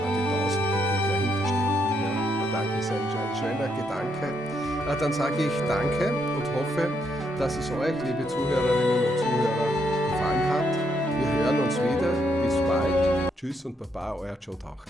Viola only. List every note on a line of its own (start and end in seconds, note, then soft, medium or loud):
0.02 0.27 B3 soft
0.26 0.51 D4 soft
0.49 0.73 G4 soft
0.72 0.98 B4 soft
0.97 1.21 G4 soft
1.20 1.46 D4 soft
1.45 1.69 B3 soft
1.68 1.91 D4 soft
1.91 2.17 C#4 soft
2.16 2.42 E4 soft
2.40 2.67 G4 soft
2.65 2.91 A4 soft
2.89 3.17 G4 soft
3.15 3.43 E4 soft
3.41 3.71 C#4 soft
3.69 3.97 E4 soft
3.98 4.27 F#3 soft
4.26 4.54 A3 soft
4.53 4.81 D4 soft
4.79 5.09 F#4 soft
5.07 5.35 D4 soft
5.34 5.63 A3 soft
5.62 5.90 F#3 soft
5.88 6.14 A3 soft
6.14 6.42 D4 soft
6.41 6.68 F#4 soft
6.67 6.94 D4 soft
6.93 7.20 A3 soft
7.19 7.47 F#3 soft
7.46 7.75 A3 soft
7.73 8.02 D4 soft
8.00 8.25 F#4 soft
8.26 9.23 F#3 medium
9.21 9.68 A3 medium
9.66 10.12 G3 medium
10.13 11.05 F#3 medium
11.07 11.97 A3 medium
11.98 12.89 G3 medium
12.88 13.29 F#3 medium